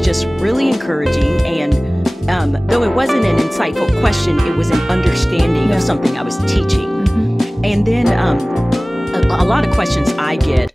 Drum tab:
HH |x-xxx-o-x-x-xxx-|x-xxx-o-x-x-xxx-|x-xxx-x-x-x-x-x-|x-xxx-x-x-x-xxx-|
SD |----o-------o-o-|----o-------o---|----o-------o---|----o-------o-o-|
BD |o------oo-o-----|-------oo-o---oo|o------oo-o-----|-------oo-o---oo|